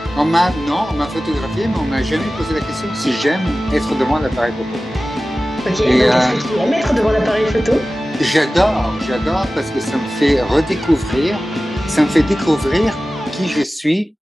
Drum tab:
CC |----------------|x---x---x---x---|x---x---x---x-x-|x---x---x---x---|
HH |o---o---o-------|----------------|----------------|----------------|
SD |----o-------o---|o---o---o---o---|o---o---o---o---|o---o---o---o---|
T2 |--------------o-|----------------|----------------|----------------|
FT |---------------o|----------------|----------------|----------------|
BD |o---o---o---o---|o-o---ooo-------|o-o---ooo-----o-|--o---ooo-------|

CC |x---x---x---x---|x---x---x---x---|x---x---x---x-x-|x---x---x---x---|
HH |----------------|----------------|----------------|----------------|
SD |o---o---o---o---|o---o---o---o---|o---o---o---o---|o---o---o---o---|
T2 |----------------|----------------|----------------|----------------|
FT |----------------|----------------|----------------|----------------|
BD |o-o---ooo-------|o-o---ooo-------|o-o---ooo-----o-|--o---ooo-------|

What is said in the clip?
On m'a non, on m'a photographié, mais on m'a jamais posé la question si j'aime être devant l'appareil photo. Ok, donc est-ce euh, que tu aimes être devant l'appareil photo? J'adore, j'adore parce que ça me fait redécouvrir, ça me fait découvrir qui je suis